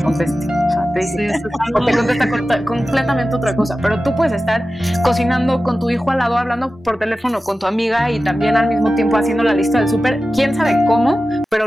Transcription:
<<
  \new Staff \with { instrumentName = "Harp" } { \time 4/4 \key f \major \tempo 4 = 63 << { d''8 f''4. d''8 d''8 e''4 | e''4 f''2.~ | \key d \minor f''8 <a' f''>8 <bes' g''>4 <d'' a''>4 <a' f''>4 | } \\ { r1 | r1 | d,16 a16 f'16 d'16 a16 f'16 d'16 f'16 a,16 a16 f'16 d'16 a16 f'16 d'16 f'16 | } >> }
  \new Staff \with { instrumentName = "Harp" } { \clef bass \time 4/4 \key f \major <d, f a d'>2 <bes,, g bes d'>4 <c, g bes c'>4 | <f, f a c'>4 <f, f a c'>2.~ | \key d \minor <f, f a c'>1 | }
>>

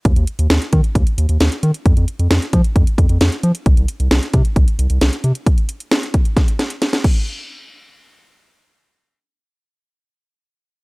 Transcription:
<<
  \new Staff \with { instrumentName = "Analog synth bass" } { \clef bass \time 4/4 \key f \mixolydian \tempo 4 = 133 ees,16 ees,16 r16 ees,16 ees,16 r16 ees16 r16 ees,16 r16 ees,16 ees,16 ees,16 r16 ees16 r16 | f,16 f,16 r16 f,16 f,16 r16 f16 r16 f,16 r16 f,16 f,16 f,16 r16 f16 r16 | c,16 c,16 r16 c,16 c,16 r16 c16 r16 c,16 r16 c,16 c,16 c,16 r16 c16 r16 | r1 |
r1 | r1 | }
  \new DrumStaff \with { instrumentName = "Drums" } \drummode { \time 4/4 <hh bd>16 hh16 hh16 hh16 <hh sn>16 hh16 <hh bd>16 hh16 <hh bd>16 hh16 hh16 hh16 <hh sn>16 hh16 hh16 hh16 | <hh bd>16 hh16 hh16 hh16 <hh sn>16 hh16 <hh bd>16 hh16 <hh bd>16 hh16 <hh bd>16 hh16 <hh sn>16 hh16 hh16 hh16 | <hh bd>16 hh16 hh16 hh16 <hh sn>16 hh16 <hh bd>16 hh16 <hh bd>16 hh16 hh16 hh16 <hh sn>16 hh16 hh16 hh16 | <hh bd>16 hh16 hh16 hh16 <hh sn>16 hh16 <hh bd>16 hh16 <hh bd sn>16 hh16 <hh sn>16 hh16 <hh sn>16 <hh sn>16 <cymc bd>8 |
r4 r4 r4 r4 | r4 r4 r4 r4 | }
>>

